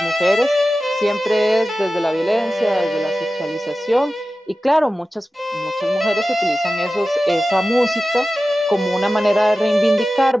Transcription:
0.00 E5
0.42 D5
0.82 C5
1.25 B4
1.69 A4
2.17 G3 B4
5.36 C5
5.80 D5
6.01 E5
6.22 F5
6.65 E5
6.86 C5
7.06 D5
7.29 F5
7.49 E5
8.36 D5
8.77 B4
9.19 C5
9.58 D5
9.98 B4

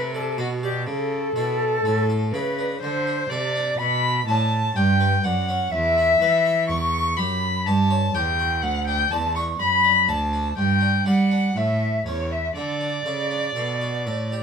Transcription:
Already playing: C3 A4 B4
0.13 A4 D5
0.38 B2 F#4 A4
0.63 G4 D5
0.87 C#3 A4
1.35 B2 E4
1.84 A2 E4
2.10 A4
2.33 C#3 E4 B4
2.59 D4
2.81 D3 C5
3.07 D4
3.30 C3 A4 D5
3.56 D4
3.78 B2 B5
4.27 A2 D4 A5
4.75 G2 D4 G5
5.01 B4
5.24 F#2 D4 F#5
5.49 C#4
5.72 E2 E5
5.98 E4
6.21 E3 B4
6.45 E4
6.69 E2 C#6
7.17 F#2 G4 B5
7.66 G2 G4 A5
7.90 C#5
8.14 E2 G4 G5
8.39 F#4
8.62 D2 F#5
8.87 D4 G5
9.11 E2 D5 A5
9.35 D4 C#6
9.60 F#2 B5
9.84 D4
10.08 D2 D5 A5
10.33 D4
10.57 G2 G5
10.81 D4
11.06 G3 D5 F#5
11.32 D4
11.56 A2 E5
12.06 E2 C#4 C#5
12.31 E5
12.55 D3 D5
12.81 D4
13.06 C#3 A4
13.31 D4
13.56 B2 A4
13.81 F#4
14.06 A2 A4
14.32 G4

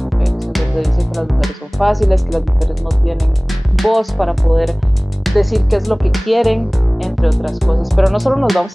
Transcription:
0.12 A#1, kick
0.26 closed hi-hat
0.42 closed hi-hat
0.55 C2, finger snap, kick, snare, closed hi-hat
0.85 A#1, kick, closed hi-hat
1.00 closed hi-hat
1.14 closed hi-hat
1.30 C2, kick
1.44 finger snap, cross-stick, snare, closed hi-hat
1.73 G1, closed hi-hat
2.02 F1, kick, closed hi-hat
2.18 closed hi-hat
2.32 closed hi-hat
2.48 F1, kick
2.61 closed hi-hat
2.77 closed hi-hat
2.91 G1, kick, closed hi-hat
3.20 F1, kick, closed hi-hat
3.36 closed hi-hat
3.49 snare, closed hi-hat
3.65 F1, kick
3.79 finger snap, snare, closed hi-hat
3.94 closed hi-hat
4.08 G1, closed hi-hat
4.38 G#1, kick, closed hi-hat
4.67 closed hi-hat
4.83 G1, kick
4.97 closed hi-hat
5.12 closed hi-hat
5.26 G#1, finger snap, kick, snare, closed hi-hat
5.55 G1, kick, closed hi-hat
5.71 closed hi-hat
5.85 closed hi-hat
6.00 G#1, kick
6.14 finger snap, cross-stick, snare, closed hi-hat
6.44 G#1, closed hi-hat
6.73 A#1, kick, closed hi-hat
7.03 closed hi-hat
7.18 A#1, kick
7.32 closed hi-hat
7.48 closed hi-hat
7.61 C2, kick, closed hi-hat
7.91 A#1, kick, closed hi-hat
8.06 closed hi-hat
8.20 closed hi-hat
8.36 A#1
8.50 finger snap, cross-stick, snare, closed hi-hat

